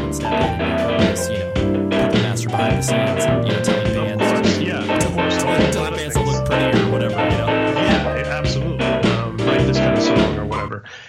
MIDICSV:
0, 0, Header, 1, 6, 480
1, 0, Start_track
1, 0, Tempo, 573614
1, 1306, Time_signature, 4, 2, 24, 8
1, 8940, End_track
2, 0, Start_track
2, 0, Title_t, "Grand piano"
2, 0, Program_c, 0, 0
2, 0, Note_on_c, 0, 55, 63
2, 0, Note_on_c, 0, 58, 62
2, 0, Note_on_c, 0, 62, 59
2, 0, Note_on_c, 0, 64, 66
2, 0, Note_on_c, 0, 84, 91
2, 184, Note_off_c, 0, 84, 0
2, 206, Note_on_c, 0, 81, 78
2, 352, Note_off_c, 0, 81, 0
2, 360, Note_on_c, 0, 79, 84
2, 509, Note_off_c, 0, 79, 0
2, 515, Note_on_c, 0, 76, 81
2, 666, Note_off_c, 0, 76, 0
2, 671, Note_on_c, 0, 74, 83
2, 724, Note_off_c, 0, 55, 0
2, 724, Note_off_c, 0, 58, 0
2, 727, Note_off_c, 0, 64, 0
2, 728, Note_off_c, 0, 62, 0
2, 824, Note_off_c, 0, 74, 0
2, 826, Note_on_c, 0, 72, 66
2, 978, Note_off_c, 0, 72, 0
2, 991, Note_on_c, 0, 72, 84
2, 1300, Note_on_c, 0, 55, 63
2, 1301, Note_on_c, 0, 58, 54
2, 1309, Note_on_c, 0, 62, 53
2, 1310, Note_on_c, 0, 64, 72
2, 1454, Note_off_c, 0, 72, 0
2, 2075, Note_on_c, 0, 78, 64
2, 2115, Note_off_c, 0, 78, 0
2, 2122, Note_on_c, 0, 79, 97
2, 2579, Note_off_c, 0, 79, 0
2, 2592, Note_on_c, 0, 76, 70
2, 2636, Note_off_c, 0, 55, 0
2, 2636, Note_off_c, 0, 58, 0
2, 2640, Note_off_c, 0, 62, 0
2, 2641, Note_off_c, 0, 64, 0
2, 2744, Note_off_c, 0, 76, 0
2, 2760, Note_on_c, 0, 74, 72
2, 2907, Note_off_c, 0, 74, 0
2, 2918, Note_on_c, 0, 72, 82
2, 3063, Note_off_c, 0, 72, 0
2, 3075, Note_on_c, 0, 72, 91
2, 3521, Note_on_c, 0, 55, 75
2, 3526, Note_on_c, 0, 57, 63
2, 3528, Note_on_c, 0, 60, 65
2, 3532, Note_on_c, 0, 63, 74
2, 3535, Note_off_c, 0, 72, 0
2, 4145, Note_off_c, 0, 55, 0
2, 4148, Note_off_c, 0, 57, 0
2, 4149, Note_off_c, 0, 60, 0
2, 4151, Note_off_c, 0, 63, 0
2, 4677, Note_on_c, 0, 72, 79
2, 4826, Note_off_c, 0, 72, 0
2, 4835, Note_on_c, 0, 69, 85
2, 4985, Note_off_c, 0, 69, 0
2, 5151, Note_on_c, 0, 69, 97
2, 5298, Note_on_c, 0, 74, 70
2, 5303, Note_off_c, 0, 69, 0
2, 5456, Note_off_c, 0, 74, 0
2, 5471, Note_on_c, 0, 72, 86
2, 5623, Note_off_c, 0, 72, 0
2, 5627, Note_on_c, 0, 55, 62
2, 5631, Note_on_c, 0, 67, 82
2, 5636, Note_on_c, 0, 57, 52
2, 5636, Note_on_c, 0, 60, 56
2, 5643, Note_on_c, 0, 63, 65
2, 5783, Note_off_c, 0, 67, 0
2, 5794, Note_on_c, 0, 72, 74
2, 5899, Note_off_c, 0, 55, 0
2, 5903, Note_off_c, 0, 57, 0
2, 5903, Note_off_c, 0, 60, 0
2, 5906, Note_off_c, 0, 63, 0
2, 5944, Note_off_c, 0, 72, 0
2, 5965, Note_on_c, 0, 77, 78
2, 6110, Note_off_c, 0, 77, 0
2, 6123, Note_on_c, 0, 74, 80
2, 6269, Note_off_c, 0, 74, 0
2, 6288, Note_on_c, 0, 69, 75
2, 6432, Note_off_c, 0, 69, 0
2, 6443, Note_on_c, 0, 74, 72
2, 6589, Note_off_c, 0, 74, 0
2, 6596, Note_on_c, 0, 79, 84
2, 6741, Note_on_c, 0, 72, 83
2, 6746, Note_off_c, 0, 79, 0
2, 6747, Note_on_c, 0, 75, 98
2, 7056, Note_off_c, 0, 75, 0
2, 7853, Note_on_c, 0, 55, 77
2, 7857, Note_on_c, 0, 58, 69
2, 7859, Note_on_c, 0, 62, 68
2, 7862, Note_on_c, 0, 64, 82
2, 8150, Note_off_c, 0, 72, 0
2, 8301, Note_off_c, 0, 55, 0
2, 8303, Note_off_c, 0, 58, 0
2, 8304, Note_off_c, 0, 62, 0
2, 8306, Note_off_c, 0, 64, 0
2, 8329, Note_on_c, 0, 55, 65
2, 8333, Note_on_c, 0, 58, 64
2, 8335, Note_on_c, 0, 62, 66
2, 8336, Note_on_c, 0, 64, 81
2, 8488, Note_off_c, 0, 55, 0
2, 8490, Note_off_c, 0, 58, 0
2, 8492, Note_off_c, 0, 62, 0
2, 8492, Note_off_c, 0, 64, 0
2, 8792, Note_on_c, 0, 83, 69
2, 8833, Note_off_c, 0, 83, 0
2, 8833, Note_on_c, 0, 84, 98
2, 8940, Note_off_c, 0, 84, 0
2, 8940, End_track
3, 0, Start_track
3, 0, Title_t, "Clean electric guitar"
3, 0, Program_c, 1, 27
3, 262, Note_on_c, 1, 64, 88
3, 268, Note_on_c, 1, 58, 75
3, 269, Note_on_c, 1, 55, 72
3, 271, Note_on_c, 1, 48, 59
3, 336, Note_off_c, 1, 48, 0
3, 345, Note_off_c, 1, 55, 0
3, 346, Note_off_c, 1, 58, 0
3, 349, Note_off_c, 1, 64, 0
3, 497, Note_on_c, 1, 64, 95
3, 504, Note_on_c, 1, 58, 79
3, 505, Note_on_c, 1, 55, 76
3, 511, Note_on_c, 1, 48, 69
3, 676, Note_off_c, 1, 64, 0
3, 679, Note_off_c, 1, 58, 0
3, 680, Note_off_c, 1, 55, 0
3, 683, Note_off_c, 1, 48, 0
3, 739, Note_on_c, 1, 64, 75
3, 746, Note_on_c, 1, 58, 73
3, 750, Note_on_c, 1, 55, 63
3, 754, Note_on_c, 1, 48, 62
3, 873, Note_off_c, 1, 64, 0
3, 876, Note_off_c, 1, 58, 0
3, 878, Note_off_c, 1, 55, 0
3, 880, Note_off_c, 1, 48, 0
3, 1599, Note_on_c, 1, 48, 75
3, 1603, Note_on_c, 1, 58, 80
3, 1604, Note_on_c, 1, 55, 80
3, 1607, Note_on_c, 1, 64, 84
3, 1719, Note_off_c, 1, 48, 0
3, 1721, Note_off_c, 1, 55, 0
3, 1721, Note_off_c, 1, 58, 0
3, 1723, Note_off_c, 1, 64, 0
3, 2162, Note_on_c, 1, 64, 75
3, 2168, Note_on_c, 1, 58, 73
3, 2171, Note_on_c, 1, 55, 76
3, 2176, Note_on_c, 1, 48, 66
3, 2253, Note_off_c, 1, 48, 0
3, 2257, Note_off_c, 1, 55, 0
3, 2258, Note_off_c, 1, 58, 0
3, 2258, Note_off_c, 1, 64, 0
3, 2410, Note_on_c, 1, 64, 87
3, 2413, Note_on_c, 1, 58, 86
3, 2416, Note_on_c, 1, 55, 82
3, 2422, Note_on_c, 1, 48, 62
3, 2591, Note_off_c, 1, 64, 0
3, 2593, Note_off_c, 1, 58, 0
3, 2594, Note_off_c, 1, 55, 0
3, 2597, Note_off_c, 1, 48, 0
3, 2648, Note_on_c, 1, 64, 77
3, 2649, Note_on_c, 1, 58, 74
3, 2652, Note_on_c, 1, 55, 68
3, 2660, Note_on_c, 1, 48, 68
3, 2786, Note_off_c, 1, 64, 0
3, 2787, Note_off_c, 1, 58, 0
3, 2788, Note_off_c, 1, 55, 0
3, 2792, Note_off_c, 1, 48, 0
3, 3507, Note_on_c, 1, 53, 76
3, 3514, Note_on_c, 1, 60, 84
3, 3518, Note_on_c, 1, 63, 95
3, 3522, Note_on_c, 1, 69, 91
3, 3632, Note_off_c, 1, 53, 0
3, 3636, Note_off_c, 1, 60, 0
3, 3637, Note_off_c, 1, 63, 0
3, 3640, Note_off_c, 1, 69, 0
3, 4089, Note_on_c, 1, 69, 71
3, 4095, Note_on_c, 1, 63, 73
3, 4102, Note_on_c, 1, 60, 75
3, 4105, Note_on_c, 1, 53, 66
3, 4177, Note_off_c, 1, 53, 0
3, 4178, Note_off_c, 1, 60, 0
3, 4181, Note_off_c, 1, 69, 0
3, 4184, Note_off_c, 1, 63, 0
3, 4334, Note_on_c, 1, 63, 72
3, 4334, Note_on_c, 1, 69, 89
3, 4339, Note_on_c, 1, 60, 80
3, 4341, Note_on_c, 1, 53, 76
3, 4513, Note_off_c, 1, 63, 0
3, 4513, Note_off_c, 1, 69, 0
3, 4515, Note_off_c, 1, 60, 0
3, 4516, Note_off_c, 1, 53, 0
3, 4577, Note_on_c, 1, 69, 80
3, 4579, Note_on_c, 1, 63, 75
3, 4588, Note_on_c, 1, 53, 61
3, 4588, Note_on_c, 1, 60, 71
3, 4710, Note_off_c, 1, 69, 0
3, 4711, Note_off_c, 1, 63, 0
3, 4715, Note_off_c, 1, 53, 0
3, 4716, Note_off_c, 1, 60, 0
3, 5447, Note_on_c, 1, 53, 78
3, 5451, Note_on_c, 1, 60, 90
3, 5453, Note_on_c, 1, 63, 82
3, 5458, Note_on_c, 1, 69, 88
3, 5562, Note_off_c, 1, 53, 0
3, 5564, Note_off_c, 1, 60, 0
3, 5565, Note_off_c, 1, 63, 0
3, 5567, Note_off_c, 1, 69, 0
3, 6010, Note_on_c, 1, 69, 84
3, 6013, Note_on_c, 1, 63, 75
3, 6018, Note_on_c, 1, 60, 68
3, 6021, Note_on_c, 1, 53, 64
3, 6088, Note_off_c, 1, 53, 0
3, 6093, Note_off_c, 1, 60, 0
3, 6095, Note_off_c, 1, 63, 0
3, 6096, Note_off_c, 1, 69, 0
3, 6255, Note_on_c, 1, 69, 96
3, 6256, Note_on_c, 1, 63, 82
3, 6261, Note_on_c, 1, 60, 80
3, 6263, Note_on_c, 1, 53, 76
3, 6433, Note_off_c, 1, 69, 0
3, 6434, Note_off_c, 1, 63, 0
3, 6436, Note_off_c, 1, 60, 0
3, 6438, Note_off_c, 1, 53, 0
3, 6494, Note_on_c, 1, 69, 77
3, 6496, Note_on_c, 1, 63, 75
3, 6502, Note_on_c, 1, 53, 63
3, 6502, Note_on_c, 1, 60, 62
3, 6629, Note_off_c, 1, 69, 0
3, 6630, Note_off_c, 1, 63, 0
3, 6633, Note_off_c, 1, 53, 0
3, 6633, Note_off_c, 1, 60, 0
3, 7357, Note_on_c, 1, 48, 80
3, 7363, Note_on_c, 1, 58, 90
3, 7366, Note_on_c, 1, 55, 81
3, 7369, Note_on_c, 1, 64, 91
3, 7478, Note_off_c, 1, 48, 0
3, 7481, Note_off_c, 1, 58, 0
3, 7482, Note_off_c, 1, 55, 0
3, 7483, Note_off_c, 1, 64, 0
3, 7925, Note_on_c, 1, 64, 87
3, 7928, Note_on_c, 1, 58, 81
3, 7931, Note_on_c, 1, 55, 81
3, 7934, Note_on_c, 1, 48, 67
3, 8008, Note_off_c, 1, 48, 0
3, 8010, Note_off_c, 1, 55, 0
3, 8012, Note_off_c, 1, 58, 0
3, 8012, Note_off_c, 1, 64, 0
3, 8161, Note_on_c, 1, 64, 88
3, 8164, Note_on_c, 1, 58, 84
3, 8169, Note_on_c, 1, 48, 70
3, 8169, Note_on_c, 1, 55, 76
3, 8347, Note_off_c, 1, 64, 0
3, 8349, Note_off_c, 1, 58, 0
3, 8351, Note_off_c, 1, 48, 0
3, 8352, Note_off_c, 1, 55, 0
3, 8401, Note_on_c, 1, 64, 82
3, 8405, Note_on_c, 1, 58, 76
3, 8408, Note_on_c, 1, 55, 74
3, 8410, Note_on_c, 1, 48, 64
3, 8543, Note_off_c, 1, 64, 0
3, 8546, Note_off_c, 1, 58, 0
3, 8547, Note_off_c, 1, 48, 0
3, 8547, Note_off_c, 1, 55, 0
3, 8940, End_track
4, 0, Start_track
4, 0, Title_t, "Fingered electric bass"
4, 0, Program_c, 2, 33
4, 0, Note_on_c, 2, 38, 82
4, 330, Note_off_c, 2, 38, 0
4, 342, Note_on_c, 2, 40, 85
4, 810, Note_off_c, 2, 40, 0
4, 820, Note_on_c, 2, 41, 84
4, 1288, Note_off_c, 2, 41, 0
4, 1308, Note_on_c, 2, 43, 81
4, 1772, Note_off_c, 2, 43, 0
4, 1782, Note_on_c, 2, 46, 93
4, 2249, Note_off_c, 2, 46, 0
4, 2261, Note_on_c, 2, 48, 81
4, 2728, Note_off_c, 2, 48, 0
4, 2742, Note_on_c, 2, 46, 85
4, 3209, Note_off_c, 2, 46, 0
4, 3221, Note_on_c, 2, 45, 85
4, 3688, Note_off_c, 2, 45, 0
4, 3702, Note_on_c, 2, 43, 84
4, 4169, Note_off_c, 2, 43, 0
4, 4183, Note_on_c, 2, 41, 82
4, 4649, Note_off_c, 2, 41, 0
4, 4670, Note_on_c, 2, 39, 80
4, 5133, Note_off_c, 2, 39, 0
4, 5147, Note_on_c, 2, 36, 80
4, 5611, Note_off_c, 2, 36, 0
4, 5622, Note_on_c, 2, 34, 82
4, 6089, Note_off_c, 2, 34, 0
4, 6111, Note_on_c, 2, 33, 75
4, 6573, Note_off_c, 2, 33, 0
4, 6590, Note_on_c, 2, 38, 85
4, 7053, Note_off_c, 2, 38, 0
4, 7064, Note_on_c, 2, 36, 81
4, 7530, Note_off_c, 2, 36, 0
4, 7542, Note_on_c, 2, 34, 87
4, 8010, Note_off_c, 2, 34, 0
4, 8024, Note_on_c, 2, 36, 88
4, 8307, Note_off_c, 2, 36, 0
4, 8503, Note_on_c, 2, 38, 88
4, 8940, Note_off_c, 2, 38, 0
4, 8940, End_track
5, 0, Start_track
5, 0, Title_t, "Muted clean electric guitar strokes"
5, 346, Note_on_c, 9, 29, 47
5, 430, Note_off_c, 9, 29, 0
5, 978, Note_on_c, 9, 29, 48
5, 1062, Note_off_c, 9, 29, 0
5, 1460, Note_on_c, 9, 29, 45
5, 1543, Note_off_c, 9, 29, 0
5, 1782, Note_on_c, 9, 29, 39
5, 1866, Note_off_c, 9, 29, 0
5, 2263, Note_on_c, 9, 29, 45
5, 2347, Note_off_c, 9, 29, 0
5, 2893, Note_on_c, 9, 29, 49
5, 2976, Note_off_c, 9, 29, 0
5, 3367, Note_on_c, 9, 29, 46
5, 3450, Note_off_c, 9, 29, 0
5, 3695, Note_on_c, 9, 29, 46
5, 3779, Note_off_c, 9, 29, 0
5, 4187, Note_on_c, 9, 29, 46
5, 4270, Note_off_c, 9, 29, 0
5, 4821, Note_on_c, 9, 29, 50
5, 4905, Note_off_c, 9, 29, 0
5, 5303, Note_on_c, 9, 29, 43
5, 5387, Note_off_c, 9, 29, 0
5, 5634, Note_on_c, 9, 29, 44
5, 5717, Note_off_c, 9, 29, 0
5, 6098, Note_on_c, 9, 29, 46
5, 6182, Note_off_c, 9, 29, 0
5, 6729, Note_on_c, 9, 29, 47
5, 6813, Note_off_c, 9, 29, 0
5, 7209, Note_on_c, 9, 29, 49
5, 7293, Note_off_c, 9, 29, 0
5, 7538, Note_on_c, 9, 29, 43
5, 7621, Note_off_c, 9, 29, 0
5, 8018, Note_on_c, 9, 29, 47
5, 8102, Note_off_c, 9, 29, 0
5, 8645, Note_on_c, 9, 29, 52
5, 8729, Note_off_c, 9, 29, 0
5, 8940, End_track
6, 0, Start_track
6, 0, Title_t, "Drums"
6, 167, Note_on_c, 9, 42, 56
6, 250, Note_off_c, 9, 42, 0
6, 343, Note_on_c, 9, 42, 69
6, 346, Note_on_c, 9, 36, 99
6, 426, Note_off_c, 9, 42, 0
6, 429, Note_off_c, 9, 36, 0
6, 655, Note_on_c, 9, 42, 56
6, 738, Note_off_c, 9, 42, 0
6, 825, Note_on_c, 9, 36, 74
6, 827, Note_on_c, 9, 42, 76
6, 837, Note_on_c, 9, 38, 101
6, 909, Note_off_c, 9, 36, 0
6, 910, Note_off_c, 9, 42, 0
6, 920, Note_off_c, 9, 38, 0
6, 1129, Note_on_c, 9, 42, 53
6, 1212, Note_off_c, 9, 42, 0
6, 1301, Note_on_c, 9, 42, 74
6, 1305, Note_on_c, 9, 36, 110
6, 1385, Note_off_c, 9, 42, 0
6, 1388, Note_off_c, 9, 36, 0
6, 1609, Note_on_c, 9, 42, 58
6, 1692, Note_off_c, 9, 42, 0
6, 1779, Note_on_c, 9, 42, 71
6, 1789, Note_on_c, 9, 38, 97
6, 1863, Note_off_c, 9, 42, 0
6, 1873, Note_off_c, 9, 38, 0
6, 2082, Note_on_c, 9, 42, 53
6, 2166, Note_off_c, 9, 42, 0
6, 2261, Note_on_c, 9, 42, 74
6, 2263, Note_on_c, 9, 36, 106
6, 2345, Note_off_c, 9, 42, 0
6, 2346, Note_off_c, 9, 36, 0
6, 2567, Note_on_c, 9, 42, 61
6, 2651, Note_off_c, 9, 42, 0
6, 2744, Note_on_c, 9, 36, 76
6, 2744, Note_on_c, 9, 48, 59
6, 2828, Note_off_c, 9, 36, 0
6, 2828, Note_off_c, 9, 48, 0
6, 2915, Note_on_c, 9, 38, 66
6, 2999, Note_off_c, 9, 38, 0
6, 3076, Note_on_c, 9, 38, 90
6, 3160, Note_off_c, 9, 38, 0
6, 3224, Note_on_c, 9, 36, 107
6, 3224, Note_on_c, 9, 42, 84
6, 3308, Note_off_c, 9, 36, 0
6, 3308, Note_off_c, 9, 42, 0
6, 3529, Note_on_c, 9, 42, 58
6, 3613, Note_off_c, 9, 42, 0
6, 3712, Note_on_c, 9, 42, 76
6, 3722, Note_on_c, 9, 38, 103
6, 3795, Note_off_c, 9, 42, 0
6, 3805, Note_off_c, 9, 38, 0
6, 4020, Note_on_c, 9, 42, 59
6, 4030, Note_on_c, 9, 38, 31
6, 4104, Note_off_c, 9, 42, 0
6, 4114, Note_off_c, 9, 38, 0
6, 4187, Note_on_c, 9, 36, 98
6, 4191, Note_on_c, 9, 42, 80
6, 4271, Note_off_c, 9, 36, 0
6, 4275, Note_off_c, 9, 42, 0
6, 4490, Note_on_c, 9, 42, 59
6, 4574, Note_off_c, 9, 42, 0
6, 4667, Note_on_c, 9, 36, 75
6, 4667, Note_on_c, 9, 42, 71
6, 4677, Note_on_c, 9, 38, 104
6, 4750, Note_off_c, 9, 42, 0
6, 4751, Note_off_c, 9, 36, 0
6, 4760, Note_off_c, 9, 38, 0
6, 4974, Note_on_c, 9, 42, 57
6, 5058, Note_off_c, 9, 42, 0
6, 5149, Note_on_c, 9, 36, 102
6, 5149, Note_on_c, 9, 42, 74
6, 5233, Note_off_c, 9, 36, 0
6, 5233, Note_off_c, 9, 42, 0
6, 5454, Note_on_c, 9, 42, 60
6, 5538, Note_off_c, 9, 42, 0
6, 5628, Note_on_c, 9, 42, 71
6, 5638, Note_on_c, 9, 38, 96
6, 5712, Note_off_c, 9, 42, 0
6, 5722, Note_off_c, 9, 38, 0
6, 5935, Note_on_c, 9, 42, 58
6, 6019, Note_off_c, 9, 42, 0
6, 6109, Note_on_c, 9, 36, 111
6, 6114, Note_on_c, 9, 42, 74
6, 6193, Note_off_c, 9, 36, 0
6, 6197, Note_off_c, 9, 42, 0
6, 6419, Note_on_c, 9, 42, 55
6, 6502, Note_off_c, 9, 42, 0
6, 6588, Note_on_c, 9, 36, 76
6, 6594, Note_on_c, 9, 42, 79
6, 6604, Note_on_c, 9, 38, 106
6, 6672, Note_off_c, 9, 36, 0
6, 6678, Note_off_c, 9, 42, 0
6, 6688, Note_off_c, 9, 38, 0
6, 6896, Note_on_c, 9, 42, 61
6, 6980, Note_off_c, 9, 42, 0
6, 7065, Note_on_c, 9, 36, 109
6, 7071, Note_on_c, 9, 42, 90
6, 7149, Note_off_c, 9, 36, 0
6, 7155, Note_off_c, 9, 42, 0
6, 7373, Note_on_c, 9, 42, 60
6, 7456, Note_off_c, 9, 42, 0
6, 7555, Note_on_c, 9, 42, 88
6, 7565, Note_on_c, 9, 38, 97
6, 7639, Note_off_c, 9, 42, 0
6, 7649, Note_off_c, 9, 38, 0
6, 7853, Note_on_c, 9, 42, 60
6, 7863, Note_on_c, 9, 38, 30
6, 7937, Note_off_c, 9, 42, 0
6, 7947, Note_off_c, 9, 38, 0
6, 8021, Note_on_c, 9, 36, 106
6, 8022, Note_on_c, 9, 42, 82
6, 8105, Note_off_c, 9, 36, 0
6, 8106, Note_off_c, 9, 42, 0
6, 8332, Note_on_c, 9, 42, 59
6, 8416, Note_off_c, 9, 42, 0
6, 8500, Note_on_c, 9, 42, 83
6, 8502, Note_on_c, 9, 36, 76
6, 8510, Note_on_c, 9, 38, 104
6, 8584, Note_off_c, 9, 42, 0
6, 8586, Note_off_c, 9, 36, 0
6, 8594, Note_off_c, 9, 38, 0
6, 8803, Note_on_c, 9, 42, 61
6, 8886, Note_off_c, 9, 42, 0
6, 8940, End_track
0, 0, End_of_file